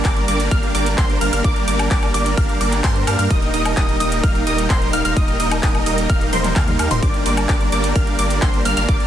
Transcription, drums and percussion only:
0.05 kick, clap, closed hi-hat
0.17 closed hi-hat
0.28 open hi-hat
0.40 closed hi-hat
0.51 kick, closed hi-hat
0.63 closed hi-hat
0.75 open hi-hat
0.86 closed hi-hat
0.98 kick, clap, closed hi-hat
1.10 closed hi-hat
1.21 open hi-hat
1.33 closed hi-hat
1.44 kick, closed hi-hat
1.56 closed hi-hat
1.68 open hi-hat
1.79 closed hi-hat, high woodblock
1.91 kick, clap, closed hi-hat
2.03 closed hi-hat, high woodblock
2.14 open hi-hat
2.26 closed hi-hat
2.37 kick, closed hi-hat
2.49 closed hi-hat
2.61 open hi-hat
2.72 clap, closed hi-hat
2.84 kick, clap, closed hi-hat
2.96 closed hi-hat
3.07 open hi-hat, high woodblock
3.19 closed hi-hat
3.30 kick, closed hi-hat
3.42 closed hi-hat
3.54 open hi-hat
3.65 closed hi-hat, high woodblock
3.77 kick, clap, closed hi-hat
3.89 closed hi-hat
4.00 open hi-hat
4.12 closed hi-hat
4.23 kick, closed hi-hat
4.35 closed hi-hat
4.47 open hi-hat
4.58 closed hi-hat
4.70 kick, clap, closed hi-hat
4.82 closed hi-hat
4.93 open hi-hat
5.05 closed hi-hat
5.17 kick, closed hi-hat
5.28 closed hi-hat
5.40 open hi-hat
5.51 closed hi-hat, high woodblock
5.63 kick, clap, closed hi-hat
5.75 closed hi-hat, high woodblock
5.86 open hi-hat
5.98 closed hi-hat
6.10 kick, closed hi-hat
6.21 closed hi-hat
6.33 open hi-hat, high tom
6.44 clap, closed hi-hat, high tom
6.56 kick, clap, closed hi-hat, mid tom
6.68 closed hi-hat, mid tom
6.79 open hi-hat, high woodblock
6.91 closed hi-hat, mid tom
7.03 kick, closed hi-hat
7.14 closed hi-hat
7.26 open hi-hat
7.37 closed hi-hat, high woodblock
7.49 kick, clap, closed hi-hat
7.61 closed hi-hat
7.72 open hi-hat
7.84 closed hi-hat
7.96 kick, closed hi-hat
8.07 closed hi-hat
8.19 open hi-hat
8.30 closed hi-hat
8.42 kick, clap, closed hi-hat
8.54 closed hi-hat
8.65 open hi-hat
8.77 closed hi-hat
8.89 kick, closed hi-hat
9.00 closed hi-hat

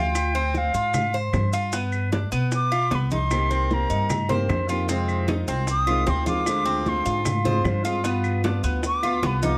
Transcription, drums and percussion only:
0.15 high bongo, high conga, claves, maracas
0.35 high bongo, high conga, maracas
0.54 high bongo, high conga, maracas
0.74 maracas
0.94 high bongo, high conga, low conga, claves, maracas
1.14 high bongo, high conga, maracas
1.33 high bongo, low bongo, high conga, claves, maracas
1.53 high bongo, high conga, maracas
1.72 high bongo, high conga, maracas
1.92 high conga, claves, maracas
2.12 high bongo, high conga, maracas
2.32 high bongo, high conga, maracas
2.52 high bongo, high conga, maracas
2.71 high bongo, high conga, claves, maracas
2.91 high bongo, low bongo, high conga, maracas
3.11 high bongo, high conga, maracas
3.31 high bongo, high conga, claves, maracas
3.51 high bongo, high conga, maracas
3.71 high bongo, high conga, maracas
3.90 maracas
4.10 high bongo, high conga, low conga, claves, maracas
4.30 high bongo, high conga, low conga, maracas
4.49 high bongo, low bongo, high conga, claves, maracas
4.69 high bongo, high conga, maracas
4.89 high bongo, high conga, maracas
5.09 high conga, claves, maracas
5.28 high bongo, high conga, maracas
5.48 high bongo, high conga, maracas
5.67 high bongo, high conga, maracas
5.87 high bongo, high conga, claves, maracas
6.07 high bongo, low bongo, high conga, maracas
6.27 high bongo, high conga, maracas
6.46 high bongo, high conga, claves, maracas
6.66 high bongo, high conga, maracas
6.86 high bongo, high conga, maracas
7.06 maracas
7.25 high bongo, high conga, low conga, claves, maracas
7.45 high bongo, high conga, low conga, maracas
7.65 high bongo, low bongo, high conga, claves, maracas
7.85 high bongo, high conga, maracas
8.04 high bongo, high conga, maracas
8.24 high conga, claves, maracas
8.44 high bongo, high conga, maracas
8.64 high bongo, high conga, maracas
8.83 high bongo, high conga, maracas
9.03 high bongo, high conga, claves, maracas
9.23 high bongo, low bongo, high conga, maracas
9.43 high bongo, high conga, maracas

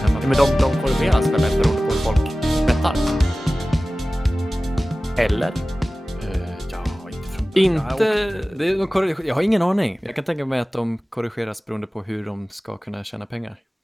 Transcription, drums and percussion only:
0.07 kick, closed hi-hat
0.21 closed hi-hat
0.33 open hi-hat
0.46 closed hi-hat
0.59 kick, snare, clap, closed hi-hat
0.73 closed hi-hat, high tom
0.87 open hi-hat
0.99 closed hi-hat
1.12 kick, closed hi-hat
1.25 closed hi-hat, high tom
1.38 open hi-hat, high tom
1.52 closed hi-hat
1.64 kick, snare, clap, closed hi-hat, high tom
1.77 closed hi-hat
1.90 clap, open hi-hat
2.04 closed hi-hat
2.16 kick, closed hi-hat
2.30 closed hi-hat
2.42 open hi-hat
2.56 snare, closed hi-hat
2.68 kick, snare, clap, closed hi-hat
2.82 closed hi-hat
2.95 open hi-hat
3.07 clap, closed hi-hat
3.20 kick, closed hi-hat, crash
3.34 closed hi-hat
3.47 closed hi-hat, high tom
3.60 closed hi-hat
3.73 kick, snare, closed hi-hat, high tom
3.86 closed hi-hat
3.99 closed hi-hat
4.13 closed hi-hat
4.25 kick, closed hi-hat
4.39 closed hi-hat
4.52 closed hi-hat
4.64 closed hi-hat
4.78 kick, snare, closed hi-hat
4.91 closed hi-hat, high tom
5.04 closed hi-hat
5.16 closed hi-hat
5.29 kick, closed hi-hat
5.43 closed hi-hat, high tom
5.56 closed hi-hat, high tom
5.69 closed hi-hat
5.82 kick, snare, closed hi-hat, high tom
5.95 closed hi-hat
6.08 closed hi-hat
6.21 closed hi-hat
6.34 kick, closed hi-hat
6.47 closed hi-hat
6.60 closed hi-hat
6.73 closed hi-hat
6.85 kick, snare, closed hi-hat
7.00 closed hi-hat
7.12 closed hi-hat
7.25 closed hi-hat
7.38 kick, closed hi-hat
7.52 closed hi-hat
7.64 closed hi-hat, high tom
7.77 closed hi-hat
7.90 kick, snare, closed hi-hat, high tom
8.04 closed hi-hat
8.16 closed hi-hat
8.30 closed hi-hat
8.42 kick, closed hi-hat
8.56 closed hi-hat
8.68 closed hi-hat
8.82 closed hi-hat
8.94 kick, snare, closed hi-hat
9.08 closed hi-hat, high tom
9.20 closed hi-hat
9.34 closed hi-hat
9.47 kick, closed hi-hat
9.60 closed hi-hat, high tom
9.73 closed hi-hat, high tom
9.86 closed hi-hat
9.99 kick, snare, closed hi-hat, high tom
10.13 closed hi-hat
10.25 closed hi-hat
10.39 closed hi-hat
10.51 kick, closed hi-hat
10.65 closed hi-hat
10.77 closed hi-hat
10.90 closed hi-hat
11.03 kick, snare, closed hi-hat
11.16 closed hi-hat
11.29 closed hi-hat
11.43 closed hi-hat

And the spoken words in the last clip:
hemmaplan. men de, de korrigeras väl beroende på hur folk bettar? Eller? Eh, ja, inte från början. Ja, Inte... det, de korriger- jag har ingen aning. Jag kan tänka mig att de korrigeras beroende på hur de ska kunna tjäna pengar.